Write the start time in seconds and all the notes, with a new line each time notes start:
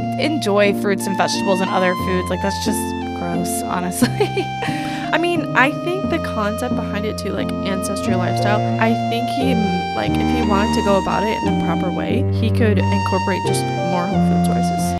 Already playing: F5
0.00 A#2
0.64 A#3 D4 F4
1.01 A5
1.32 A#3 D4 F4 A#5
1.67 C6
1.99 F2
2.34 A5
2.66 A3 C4 F4 A5
3.01 G5
3.33 A3 C4 F4 F5
4.01 C2 G5
4.67 D#3 C4 D4
5.04 F5
5.36 D3 D#3 C4 D#5
6.03 F2
6.71 F2
7.37 F3 A3 C4 D#5
8.04 A#2 A#3 F5
8.39 C5
8.74 F5
9.40 F2 G4 A#4 D5 G5
10.07 D#2 D#3 G5
10.43 A#5
11.11 A#5
11.43 F2 D4 D#4 G4 G5
12.10 G2 G3
12.80 A#5
13.44 C3 F4 G4 A#4 G5
13.77 D5
14.11 F2 F3 F5
14.79 F2 F3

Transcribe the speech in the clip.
enjoy fruits and vegetables and other foods. Like that's just gross, honestly. I mean, I think the concept behind it too, like ancestral lifestyle, I think he, like, if he wanted to go about it in the proper way, he could incorporate just more whole food sources.